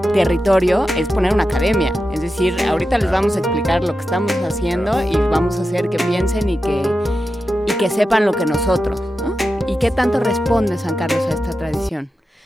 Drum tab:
HH |x-----x-----x-x-x-x-----x-----x-----x-----x-x-x-|x-----x-----x-----x-----x-----------x-----x-----|x-----x-----x-----x-----x-----x-----x-----o-----|x-----x-----x-----x-----x-----------x-----x-----|
CP |------------------------x-----------------------|------------------------x-----------------------|------------------------x-----------------------|------------------------x-----------------------|
SD |------------------------------------------------|------------------------------------------------|------------------------------------------------|------------------------------------------------|
BD |------o-----------------------o-----o-----o-----|o-----o-----------------------o-----o-----------|------o-----------------------o-----------o-----|o-----o-----------------------o-----o-----------|

HH |x-----x-----x-x-x-x-----x-----x-----x-----x-x-x-|x-----x-----x-----x-----x-----------x-----x-----|x-----x-----x-----x-----x-----x-----x-----o-----|
CP |------------------------x-----------------------|------------------------x-----------------------|------------------------x-----------------------|
SD |---------------------------r--------------r-----|------------------------------------------------|------------------------------------------------|
BD |------o-----------------------------------------|o-----o-----------------------o-----o-----------|------o-----------------------o-----------o-----|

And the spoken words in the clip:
territorio, es poner una academia. Es decir, Sí. ahorita les vamos a explicar lo que estamos haciendo y vamos a hacer que piensen y que y que sepan lo que nosotros, ¿no? ¿Y qué tanto responde San Carlos a esta tradición?